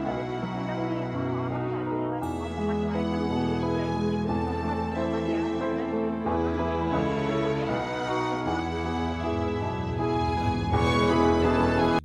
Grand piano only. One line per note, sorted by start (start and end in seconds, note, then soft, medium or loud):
0.06 1.45 B1 soft
0.43 0.99 F#3 soft
0.77 1.09 E4 soft
0.77 1.09 B4 soft
1.13 1.50 F#2 soft
1.50 2.20 B1 soft
1.87 2.19 D#4 soft
1.87 2.19 B4 soft
2.21 4.24 E2 soft
2.58 3.15 G#3 soft
2.94 3.25 E4 soft
2.94 3.25 B4 soft
3.30 3.83 B2 soft
3.63 3.93 E4 soft
3.63 3.93 B4 soft
3.96 4.29 G#3 soft
4.29 6.22 E2 soft
4.62 5.15 A3 soft
4.96 5.25 E4 soft
4.96 5.26 C5 soft
5.28 5.80 E3 soft
5.61 5.90 E4 soft
5.61 5.90 C5 soft
5.92 6.26 A3 soft
6.26 6.91 E2 medium
6.58 6.89 E4 soft
6.58 6.90 B4 soft
6.92 7.66 C#2 medium
7.29 7.65 E4 soft
7.29 7.65 A4 soft
7.68 8.43 B1 medium
8.07 8.42 D#4 soft
8.07 8.42 F#4 soft
8.47 10.69 E2 soft
8.86 9.46 B3 soft
9.23 9.57 E4 soft
9.23 9.57 G#4 soft
9.61 10.21 B2 soft
9.99 10.33 E4 soft
9.99 10.33 G#4 soft
10.36 10.73 B3 soft
10.73 11.07 E2 medium
11.09 11.40 B3 soft
11.09 11.41 E4 soft
11.09 11.41 G#4 medium
11.44 11.75 B3 soft
11.44 11.75 E4 soft
11.44 11.76 G#4 medium
11.79 11.99 B3 soft
11.79 11.99 E4 soft
11.79 11.99 G#4 soft